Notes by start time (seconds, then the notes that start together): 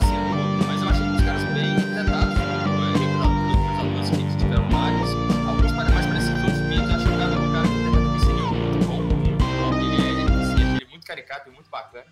0.01 G2 D3 F3 G3 A#3 D4 F4 G4 A#4, kick, open hi-hat
0.30 G2 D3 F3 A#3 D4 G4 D5
0.59 G2 D3 F3 A#3 D4 G4 D5, snare, open hi-hat
0.88 G2 D3 F5, kick
1.18 G2 D3 G3 G5, kick, open hi-hat
1.47 G2 D3 F3 A#3 D4 G4
1.64 G5
1.76 G2 D3 F3 A#3 D4 G4, snare, open hi-hat
2.06 G2 D3 F3 A#3 D4 G4 F5, kick
2.22 kick
2.34 G2 D3 F3 G3 A#3 D4 F4 G4 F5, kick, open hi-hat
2.65 G2 D3 F3 A#3 D4 G4 D5
2.94 G2 D3 F3 A#3 D4 G4 C5, snare, open hi-hat
3.24 G2 D3 A#4, kick
3.54 G2 D3, kick, open hi-hat
3.82 G2 D3 F3 G3 A#3 D4 G4
4.12 G2 D3 F3 A#3 D4 G4, snare, open hi-hat
4.41 G2 D3 F3 A#3 D4 G4, kick
4.57 kick
4.69 A#1 A#2 D3 F3 A#3 D4 F4 A#4, kick, open hi-hat
4.99 A#2 D3 F3 A#3 D4 A#4 D5
5.29 A#2 D3 F3 A#3 D4 A#4 D5, snare, open hi-hat
5.58 A#2 D3 F5, kick
5.88 A#1 A#2 D3 F3 G5, kick, open hi-hat
6.17 A#1 A#2 D3 F3 A#3 D4 A#4
6.35 G5
6.46 A#2 D3 F3 A#3 D4 A#4, snare, open hi-hat
6.75 A#2 D3 F3 A#3 D4 A#4 F5, kick
6.91 kick
7.05 A#1 A#2 D3 F3 A#3 D4 F4 A#4 F5, kick, open hi-hat
7.33 A#2 D3 F3 A#3 D4 A#4 D5
7.63 A#2 D3 F3 A#3 D4 A#4 C5, snare, open hi-hat
7.93 A#2 D3 D5, kick
8.22 A#1 A#2 D3, kick, open hi-hat
8.51 A#1 A#2 D3 F3 A#3 D4 A#4
8.81 A#2 D3 F3 A#3 D4 A#4, snare, open hi-hat
9.10 A#2 D3 F3 A#3 D4 A#4, kick
9.25 kick
9.39 C2 C3 G3 C4 D#4 G4 C5, kick, open hi-hat
9.69 C3 G3 C4 D#4 G4 D#5
9.97 C3 G3 C4 D#4 G4 D#5, snare, open hi-hat
10.28 C3 G3 F5, kick
10.56 C2 C3 G3 C4 G5, kick, open hi-hat